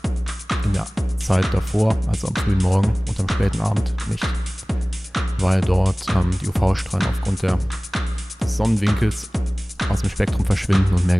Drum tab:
HH |xxoxxooxxxoxx-ox|xxoxx-oxxxoxx-ox|xxoxxooxxxoxxxox|xxoxx-oxxxoxx-ox|
SH |xx-xxx-xxx-xxx-x|xx-xxx-xxx-xxx-x|xx-xxx-xxx-xxx-x|xx-xxx-xxx-xxx-x|
CP |--x-x-------x---|----x-------x---|--x-x-------x---|----x-------x---|
BD |o---o---o---o---|o---o---o---o---|o---o---o---o---|o---o---o---o---|

HH |xxoxxooxxxoxx-ox|xxoxx-oxxxoxx-ox|
SH |xx-xxx-xxx-xxx-x|xx-xxx-xxx-xxx-x|
CP |--x-x-------x---|----x-------x---|
BD |o---o---o---o---|o---o---o---o---|